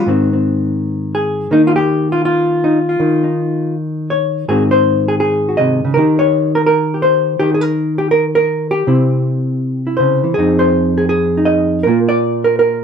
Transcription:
0.00 0.80 F#4 medium
0.06 1.49 G#2 medium
0.06 1.50 D#3 soft
0.06 0.31 C4 soft
0.33 1.51 C4 soft
1.15 1.51 G#4 medium
1.51 2.98 D#3 medium
1.51 2.97 A#3 soft
1.51 1.61 D#4 medium
1.67 1.75 F4 medium
1.76 2.12 G4 medium
2.12 2.24 F4 medium
2.25 2.86 F4 medium
2.64 2.78 D#4 medium
2.89 3.74 F4 medium
3.00 4.48 D#3 medium
3.24 4.49 D#4 soft
4.10 4.48 C#5 medium
4.48 5.95 G#2 medium
4.48 5.96 D#3 soft
4.48 5.96 C4 soft
4.48 5.47 F#4 soft
4.48 4.63 G#4 medium
4.71 5.08 C5 medium
5.08 5.15 G#4 medium
5.20 5.94 G#4 medium
5.49 5.96 F#4 soft
5.57 5.83 C3 medium
5.57 5.95 D#5 medium
5.85 5.97 C#3 medium
5.94 7.39 D#3 medium
5.94 6.18 A#4 medium
5.98 7.41 D#4 soft
5.98 6.94 G4 soft
6.19 6.55 C#5 medium
6.55 6.61 A#4 medium
6.66 7.02 A#4 loud
6.94 7.39 G4 soft
7.02 7.77 C5 medium
7.39 8.87 D#3 medium
7.39 7.54 G4 medium
7.54 7.61 G#4 medium
7.61 7.98 A#4 medium
7.98 8.11 G4 medium
8.11 8.25 A#4 loud
8.35 8.71 A#4 medium
8.71 10.34 G4 loud
8.87 10.36 C3 medium
8.87 10.23 C4 soft
8.87 9.85 E4 soft
9.87 10.36 E4 soft
9.97 10.25 C#3 medium
9.97 10.36 C5 medium
10.24 10.37 E3 medium
10.34 11.86 F2 medium
10.34 10.96 G#4 medium
10.39 11.85 C4 soft
10.39 11.36 D#4 soft
10.59 11.35 C5 medium
10.98 11.08 G#4 medium
11.09 11.83 G#4 medium
11.37 11.85 D#4 soft
11.45 11.84 D#5 medium
11.83 12.84 A#2 medium
11.83 11.99 A#4 medium
11.88 12.84 A#3 soft
11.88 12.83 F4 soft
12.09 12.83 D5 medium
12.44 12.58 A#4 medium
12.59 12.84 A#4 medium

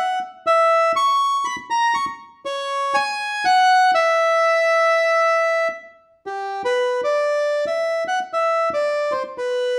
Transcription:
0.00 0.19 F#5 medium
0.47 0.92 E5 medium
0.96 1.46 C#6 medium
1.45 1.56 B5 medium
1.70 1.95 A#5 medium
1.94 2.05 C#6 medium
2.45 2.96 C#5 medium
2.94 3.45 G#5 medium
3.45 3.91 F#5 medium
3.95 5.68 E5 medium
6.27 6.62 G4 soft
6.65 7.01 B4 medium
7.04 7.65 D5 medium
7.67 8.04 E5 medium
8.08 8.19 F#5 medium
8.33 8.69 E5 medium
8.74 9.13 D5 medium
9.12 9.23 C5 medium
9.38 9.79 B4 medium

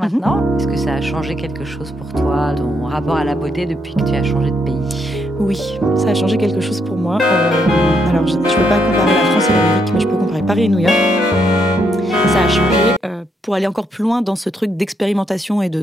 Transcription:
0.25 2.11 C#2 soft
0.25 2.13 C#3 soft
0.31 2.14 A#3 soft
0.31 2.15 D#4 soft
0.36 2.17 F4 medium
2.14 3.98 D2 soft
2.14 3.98 D3 soft
2.14 3.98 C#4 soft
2.14 3.98 E4 soft
2.14 3.06 F#4 soft
3.05 3.97 E3 soft
3.05 3.98 D4 soft
3.05 3.98 F#4 soft
3.05 3.99 G#4 soft
3.96 5.80 C#2 soft
3.96 5.81 C#3 soft
3.96 5.81 A#3 soft
3.96 5.82 D#4 soft
4.00 5.83 F4 soft
5.13 5.45 G#4 soft
5.36 5.71 A#4 soft
5.59 5.91 C5 soft
5.81 7.65 G#2 medium
5.81 7.65 D#3 soft
5.81 7.65 A#3 soft
5.81 7.65 C4 soft
5.81 7.66 F#4 medium
7.20 7.48 A#3 medium
7.20 7.48 D#4 medium
7.20 7.48 F#4 medium
7.20 7.48 C5 loud
7.51 7.65 F#3 medium
7.51 7.64 C4 medium
7.51 7.64 D#4 medium
7.51 7.64 A#4 medium
7.66 8.05 C#2 medium
7.66 8.05 F3 medium
7.66 8.09 F3 medium
7.66 8.09 C4 medium
7.66 8.08 D#4 medium
7.66 8.09 G#4 medium
8.12 8.43 F3 soft
8.12 8.43 C4 soft
8.12 8.44 C#4 soft
8.12 8.44 D#4 soft
8.44 8.85 G#3 medium
8.44 8.85 C4 medium
8.44 8.85 D#4 medium
8.44 8.85 F4 medium
8.57 8.97 G#1 medium
8.90 9.03 G#3 medium
8.90 9.03 C4 medium
8.90 9.03 D#4 medium
8.90 9.03 F4 medium
9.03 9.35 F3 soft
9.03 9.33 F3 medium
9.03 9.35 C4 soft
9.03 9.35 C#4 soft
9.03 9.35 D#4 soft
9.03 9.33 D#4 medium
9.03 9.33 G#4 medium
9.07 9.33 C4 medium
9.36 9.80 F#3 medium
9.36 9.80 B3 medium
9.36 9.81 D#4 medium
9.36 9.80 A#4 medium
9.49 9.88 G#2 medium
9.49 9.88 G#3 medium
9.94 10.26 G#3 soft
9.94 10.26 A#3 soft
9.94 10.26 B3 soft
9.94 10.26 F#4 soft
10.39 10.79 G2 medium
10.84 11.17 G3 soft
10.84 11.17 A3 soft
10.84 11.17 B3 soft
10.84 11.15 D4 medium
10.84 11.18 F4 soft
10.84 11.15 C#5 loud
10.88 11.16 A3 medium
10.88 11.16 F4 medium
11.17 11.33 A3 medium
11.17 11.33 D4 medium
11.17 11.31 F4 medium
11.17 11.32 B4 medium
11.31 11.71 F#2 medium
11.31 11.78 G#3 medium
11.31 11.78 C#4 medium
11.31 11.78 F4 medium
11.31 11.78 A#4 medium
11.77 12.09 F#3 soft
11.77 12.09 G#3 soft
11.77 12.10 A#3 soft
11.77 12.10 F4 medium
12.11 12.52 C#3 medium
12.11 12.52 G#3 medium
12.11 12.52 A#3 medium
12.11 12.52 F#4 medium
12.24 12.63 C#2 medium
12.24 12.63 F3 medium
12.54 12.68 C#3 medium
12.54 12.68 G#3 medium
12.54 12.68 A#3 medium
12.54 12.68 F#4 medium
12.70 12.97 F#3 soft
12.70 12.97 G#3 soft
12.70 12.97 G#3 medium
12.70 12.97 A#3 soft
12.70 12.97 C#4 medium
12.70 12.97 F4 medium
12.70 12.97 F4 soft
12.70 12.97 A#4 medium

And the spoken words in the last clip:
maintenant. Est-ce que ça a changé quelque chose pour toi, ton rapport à la beauté depuis que tu as changé de pays? Oui, ça a changé quelque chose pour moi. Euh, alors, je ne peux pas comparer la France et l'Amérique, mais je peux comparer Paris et New York. Ça a changé euh, pour aller encore plus loin dans ce truc d'expérimentation et de